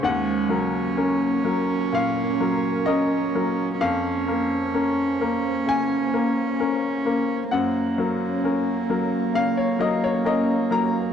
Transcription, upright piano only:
\new Staff \with { instrumentName = "Upright piano" } { \time 4/4 \key ees \dorian \tempo 4 = 65 << { ges''2 f''4 ees''4 | f''2 aes''2 | ges''2 f''16 des''16 ees''16 des''16 ees''8 bes''8 | } \\ { ees,8 <ges bes'>8 <des' bes'>8 <ges bes'>8 bes,8 <ges bes'>8 <des' bes'>8 <ges bes'>8 | f,8 <bes bes'>8 <des' bes'>8 <bes bes'>8 des8 <bes bes'>8 <des' bes'>8 <bes bes'>8 | ges,8 <ges bes'>8 <des' bes'>8 <ges bes'>8 des8 <ges bes'>8 <des' bes'>8 <ges bes'>8 | } >> }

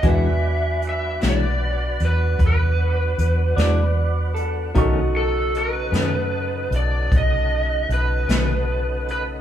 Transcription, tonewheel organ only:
\new Staff \with { instrumentName = "Tonewheel organ" } { \time 12/8 \key e \major \tempo 4. = 51 <fis b d' fis'>1. | <cis a dis' fis'>1. | }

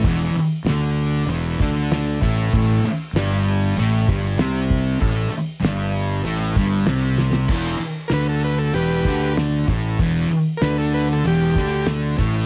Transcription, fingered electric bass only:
\new Staff \with { instrumentName = "Fingered electric bass" } { \clef bass \time 4/4 \key e \minor \tempo 4 = 96 e,,8 r8 d,4 e,,8 d,4 a,,8 | a,,8 r8 g,,4 a,,8 g,,8 c,4 | a,,8 r8 g,,4 a,,8 g,,8 c,4 | e,,8 r8 d,4 e,,8 d,4 a,,8 |
e,,8 r8 d,4 e,,8 d,4 a,,8 | }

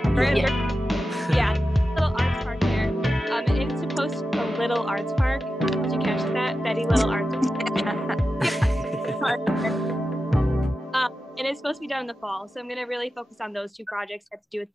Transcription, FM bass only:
\new Staff \with { instrumentName = "FM bass" } { \clef bass \time 4/4 \key c \major \tempo 4 = 70 g,,4 r8 d,8 r16 f,,16 f,,16 g,,16 g,,16 r16 c,16 r16 | r1 | r1 | c,8 r2. r8 | }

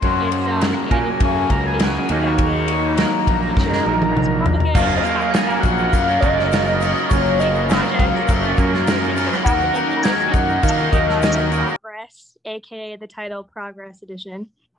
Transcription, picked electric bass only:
\new Staff \with { instrumentName = "Picked electric bass" } { \clef bass \time 4/4 \key ges \major \tempo 4 = 102 ges,4. bes,16 r16 ges,8 des,4 ees,8~ | ees,4. bes,,8 ges,8 bes,,4. | ges,,8 r4 bes,,8 ges,8 ges,,4. | ges,,4. des,16 r16 ges,,8 ges,4. |
ees,8 r4 ges,8 ees8 ees,4. | }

